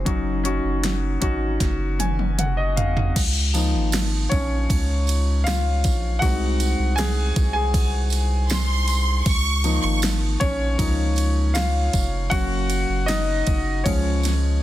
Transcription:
0.05 0.60 F#1 loud
0.05 1.17 F#3 medium
0.05 0.42 C#4 medium
0.05 0.43 D#4 medium
0.05 0.43 F#4 medium
0.05 kick loud
0.05 closed hi-hat medium
0.44 1.17 C#4 medium
0.44 1.18 D#4 medium
0.44 1.18 F#4 medium
0.44 closed hi-hat medium
0.64 1.18 F#1 medium
0.84 snare loud
0.84 closed hi-hat medium
1.21 1.58 G#1 medium
1.21 2.69 C#4 medium
1.21 2.69 D#4 medium
1.21 2.70 F#4 medium
1.21 kick medium
1.21 closed hi-hat medium
1.60 3.12 F#1 loud
1.60 kick medium
1.60 snare medium
1.60 closed hi-hat medium
1.99 2.36 G#5 medium
1.99 closed hi-hat medium
1.99 high tom medium
2.19 high tom medium
2.38 2.57 F#5 medium
2.38 closed hi-hat medium
2.38 mid tom medium
2.57 2.76 D#5 medium
2.76 3.13 F5 medium
2.76 closed hi-hat medium
2.76 floor tom medium
2.97 floor tom medium
3.16 3.76 C#2 loud
3.16 kick loud
3.16 crash medium
3.16 ride medium
3.16 tambourine soft
3.54 4.66 F3 medium
3.54 4.66 A#3 soft
3.54 4.66 D#4 medium
3.54 ride medium
3.54 tambourine soft
3.74 4.28 G#1 medium
3.92 snare loud
3.92 ride medium
3.92 tambourine medium
4.29 4.68 A#1 medium
4.29 5.42 C#4 medium
4.29 5.49 C#5 medium
4.29 kick medium
4.29 ride soft
4.29 tambourine soft
4.70 5.86 C#2 loud
4.70 kick medium
4.70 ride medium
5.07 ride medium
5.07 tambourine soft
5.44 6.19 F4 medium
5.44 6.23 F5 medium
5.44 snare loud
5.44 ride medium
5.44 tambourine medium
5.84 6.20 A#1 medium
5.84 kick medium
5.84 ride medium
5.84 tambourine medium
6.19 6.75 C2 loud
6.19 9.21 G#3 medium
6.19 9.22 C4 soft
6.19 9.22 D#4 medium
6.19 6.94 F#4 medium
6.19 6.99 F#5 medium
6.19 kick loud
6.19 ride medium
6.19 tambourine soft
6.60 ride medium
6.60 tambourine soft
6.79 7.32 C2 medium
6.96 7.51 G#4 medium
6.96 7.52 G#5 loud
6.96 snare loud
6.96 ride medium
6.96 tambourine medium
7.36 9.22 C2 medium
7.36 kick loud
7.36 ride medium
7.36 tambourine soft
7.53 8.27 G#4 medium
7.53 8.26 G#5 medium
7.74 kick medium
7.74 ride medium
7.74 tambourine soft
8.10 ride medium
8.10 tambourine soft
8.49 9.22 C6 loud
8.49 snare loud
8.49 ride medium
8.49 tambourine medium
8.88 ride medium
8.88 tambourine medium
9.25 9.79 C#2 medium
9.25 9.81 C#6 loud
9.25 kick loud
9.25 ride medium
9.25 tambourine soft
9.64 10.76 F3 medium
9.64 10.76 A#3 soft
9.64 10.77 D#4 medium
9.64 ride soft
9.64 tambourine soft
9.82 10.37 G#1 medium
9.82 9.99 C#6 medium
10.02 snare loud
10.02 ride medium
10.02 tambourine medium
10.40 10.77 A#1 medium
10.40 11.52 C#4 medium
10.40 11.59 C#5 medium
10.40 kick medium
10.40 ride medium
10.40 tambourine soft
10.78 11.90 C#2 loud
10.78 11.13 F3 soft
10.78 11.13 A#3 soft
10.78 11.13 D#4 medium
10.78 kick medium
10.78 ride medium
10.78 tambourine soft
11.16 ride medium
11.16 tambourine soft
11.54 12.27 F4 medium
11.54 12.33 F5 medium
11.54 snare loud
11.54 ride medium
11.54 tambourine medium
11.93 12.29 F1 medium
11.93 kick medium
11.93 ride medium
11.93 tambourine medium
12.30 12.85 F#1 loud
12.30 12.82 F#3 medium
12.30 12.82 A#3 soft
12.30 12.83 C#4 medium
12.30 13.04 F#4 medium
12.30 13.10 F#5 loud
12.30 kick loud
12.30 ride medium
12.30 tambourine soft
12.70 ride medium
12.70 tambourine soft
12.89 13.43 F#1 medium
13.06 13.82 D#4 medium
13.06 13.87 D#5 medium
13.06 snare loud
13.06 ride medium
13.06 tambourine medium
13.47 13.83 F#1 medium
13.47 kick medium
13.47 ride medium
13.84 14.60 C#2 loud
13.84 14.37 F3 medium
13.84 14.37 G#3 soft
13.84 14.62 C#4 medium
13.84 14.62 C#5 medium
13.84 kick medium
13.84 ride medium
14.23 snare soft
14.23 ride medium
14.23 tambourine soft

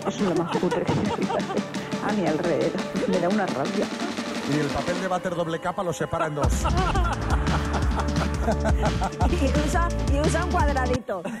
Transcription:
0.00 0.18 A1 loud
0.00 6.39 A2 medium
0.00 6.39 D3 medium
0.00 0.85 D4 medium
0.00 0.13 D4 medium
0.00 0.88 G4 medium
0.00 closed hi-hat medium
0.19 0.36 F4 medium
0.19 snare medium
0.19 closed hi-hat medium
0.36 0.47 D4 medium
0.36 closed hi-hat medium
0.54 0.87 C2 loud
0.54 0.60 E4 loud
0.54 snare medium
0.54 closed hi-hat medium
0.71 0.82 A4 medium
0.71 closed hi-hat medium
0.88 1.39 D2 loud
0.88 1.00 D4 medium
0.88 6.40 E4 medium
0.88 3.65 A4 medium
0.88 snare medium
0.88 closed hi-hat medium
0.88 riser medium
1.06 1.17 D5 loud
1.06 snare medium
1.06 closed hi-hat medium
1.23 1.30 D4 medium
1.23 snare medium
1.23 closed hi-hat medium
1.40 1.74 A1 loud
1.40 1.57 D4 loud
1.40 snare medium
1.40 closed hi-hat medium
1.58 1.74 D5 loud
1.58 snare medium
1.58 closed hi-hat medium
1.75 2.61 A1 loud
1.75 1.86 D4 medium
1.75 snare medium
1.75 closed hi-hat medium
1.93 2.04 D5 loud
1.93 snare medium
1.93 closed hi-hat medium
2.10 2.16 D4 medium
2.10 snare medium
2.10 closed hi-hat medium
2.27 2.44 D4 loud
2.27 snare medium
2.27 closed hi-hat medium
2.45 2.61 D5 loud
2.45 snare medium
2.45 closed hi-hat medium
2.62 2.95 A1 loud
2.62 2.73 D4 medium
2.62 snare medium
2.62 closed hi-hat medium
2.79 2.90 D5 loud
2.79 snare medium
2.79 closed hi-hat medium
2.97 3.65 D2 loud
2.97 3.03 D4 medium
2.97 snare medium
2.97 closed hi-hat medium
3.14 3.30 D4 loud
3.14 snare medium
3.14 closed hi-hat medium
3.31 3.48 D5 loud
3.31 snare medium
3.31 closed hi-hat medium
3.49 3.60 D4 medium
3.49 snare medium
3.49 closed hi-hat medium
3.66 4.17 D2 loud
3.66 6.42 C5 medium
3.66 3.77 D5 loud
3.66 snare medium
3.66 closed hi-hat medium
3.75 snare medium
3.83 3.90 D4 medium
3.83 snare medium
3.83 closed hi-hat loud
3.92 snare medium
4.01 4.17 D4 loud
4.01 snare loud
4.01 closed hi-hat medium
4.09 snare medium
4.18 4.34 D5 loud
4.18 snare loud
4.18 closed hi-hat loud
4.27 snare medium
4.35 4.46 D4 medium
4.35 snare medium
4.35 closed hi-hat medium
4.44 snare medium
4.53 5.05 A1 loud
4.53 4.64 D5 loud
4.53 snare loud
4.53 closed hi-hat loud
4.61 snare medium
4.70 4.77 D4 medium
4.70 snare loud
4.70 closed hi-hat medium
4.79 snare medium
4.87 5.04 D4 loud
4.87 snare loud
4.87 closed hi-hat loud
4.96 snare medium
6.44 6.94 D2 loud
6.44 10.96 D3 medium
6.44 10.96 A3 medium
6.44 10.96 A4 medium
6.44 10.96 D5 medium
6.44 kick loud
6.44 closed hi-hat medium
6.44 impact medium
6.44 shaker medium
6.52 snare soft
6.52 snare medium
6.61 snare soft
6.61 closed hi-hat loud
6.61 closed hi-hat medium
6.70 snare soft
6.70 shaker medium
6.78 snare loud
6.78 closed hi-hat medium
6.78 shaker soft
6.87 snare medium
6.96 7.29 A1 loud
6.96 kick medium
6.96 closed hi-hat loud
6.96 closed hi-hat medium
7.04 shaker soft
7.13 closed hi-hat medium
7.13 shaker soft
7.22 snare medium
7.22 shaker soft
7.30 7.64 D2 loud
7.30 kick loud
7.30 closed hi-hat medium
7.30 closed hi-hat loud
7.48 snare loud
7.48 closed hi-hat medium
7.48 shaker soft
7.56 shaker soft
7.65 8.16 D2 loud
7.65 closed hi-hat medium
7.74 snare soft
7.74 shaker medium
7.82 kick loud
7.82 closed hi-hat medium
7.82 open hi-hat medium
7.82 shaker soft
7.91 snare medium
7.91 closed hi-hat soft
8.00 closed hi-hat medium
8.08 snare soft
8.08 shaker medium
8.17 9.02 D2 loud
8.17 snare loud
8.17 closed hi-hat medium
8.17 shaker soft
8.26 snare soft
8.34 kick medium
8.34 closed hi-hat loud
8.34 closed hi-hat medium
8.43 shaker soft
8.52 closed hi-hat medium
8.52 shaker soft
8.60 shaker soft
8.69 kick loud
8.69 closed hi-hat loud
8.69 closed hi-hat medium
8.86 snare loud
8.86 closed hi-hat medium
8.86 shaker soft
8.95 kick medium
8.95 shaker soft
9.04 closed hi-hat loud
9.04 closed hi-hat medium
9.12 shaker medium
9.21 9.72 D2 loud
9.21 kick loud
9.21 closed hi-hat medium
9.21 shaker soft
9.30 snare soft
9.38 snare soft
9.38 closed hi-hat medium
9.47 snare medium
9.47 shaker medium
9.56 snare loud
9.56 closed hi-hat medium
9.56 shaker soft
9.64 snare medium
9.73 10.06 A1 loud
9.73 kick medium
9.73 closed hi-hat loud
9.73 closed hi-hat medium
9.82 shaker soft
9.90 closed hi-hat medium
9.90 shaker soft
9.99 snare medium
9.99 shaker soft
10.08 10.41 D2 loud
10.08 kick loud
10.08 closed hi-hat loud
10.08 closed hi-hat medium
10.25 snare loud
10.25 closed hi-hat medium
10.25 shaker soft
10.34 shaker soft
10.42 10.93 D2 loud
10.42 closed hi-hat medium
10.51 snare soft
10.51 shaker medium
10.60 kick loud
10.60 closed hi-hat medium
10.60 open hi-hat medium
10.60 shaker soft
10.68 snare soft
10.68 closed hi-hat soft
10.77 closed hi-hat medium
10.86 snare soft
10.86 shaker medium

